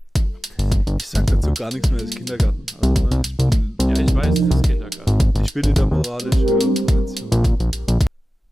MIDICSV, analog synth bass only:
0, 0, Header, 1, 2, 480
1, 0, Start_track
1, 0, Tempo, 560748
1, 134, Time_signature, 4, 2, 24, 8
1, 6906, End_track
2, 0, Start_track
2, 0, Title_t, "Analog synth bass"
2, 0, Program_c, 0, 38
2, 502, Note_on_c, 0, 31, 94
2, 698, Note_off_c, 0, 31, 0
2, 742, Note_on_c, 0, 31, 93
2, 833, Note_off_c, 0, 31, 0
2, 981, Note_on_c, 0, 31, 77
2, 1073, Note_off_c, 0, 31, 0
2, 1093, Note_on_c, 0, 31, 94
2, 1203, Note_off_c, 0, 31, 0
2, 1224, Note_on_c, 0, 38, 100
2, 1314, Note_off_c, 0, 38, 0
2, 2421, Note_on_c, 0, 36, 93
2, 2617, Note_off_c, 0, 36, 0
2, 2663, Note_on_c, 0, 36, 93
2, 2753, Note_off_c, 0, 36, 0
2, 2770, Note_on_c, 0, 36, 45
2, 2878, Note_off_c, 0, 36, 0
2, 2900, Note_on_c, 0, 36, 81
2, 2992, Note_off_c, 0, 36, 0
2, 3246, Note_on_c, 0, 36, 93
2, 3585, Note_off_c, 0, 36, 0
2, 3621, Note_on_c, 0, 39, 80
2, 3713, Note_off_c, 0, 39, 0
2, 3728, Note_on_c, 0, 36, 42
2, 3837, Note_off_c, 0, 36, 0
2, 3857, Note_on_c, 0, 36, 98
2, 3951, Note_off_c, 0, 36, 0
2, 4340, Note_on_c, 0, 32, 98
2, 4537, Note_off_c, 0, 32, 0
2, 4579, Note_on_c, 0, 32, 96
2, 4671, Note_off_c, 0, 32, 0
2, 4821, Note_on_c, 0, 32, 81
2, 4912, Note_off_c, 0, 32, 0
2, 4930, Note_on_c, 0, 32, 95
2, 5041, Note_off_c, 0, 32, 0
2, 5061, Note_on_c, 0, 39, 94
2, 5153, Note_off_c, 0, 39, 0
2, 6264, Note_on_c, 0, 34, 94
2, 6459, Note_off_c, 0, 34, 0
2, 6503, Note_on_c, 0, 34, 96
2, 6594, Note_off_c, 0, 34, 0
2, 6610, Note_on_c, 0, 34, 43
2, 6717, Note_off_c, 0, 34, 0
2, 6743, Note_on_c, 0, 34, 80
2, 6834, Note_off_c, 0, 34, 0
2, 6906, End_track
0, 0, End_of_file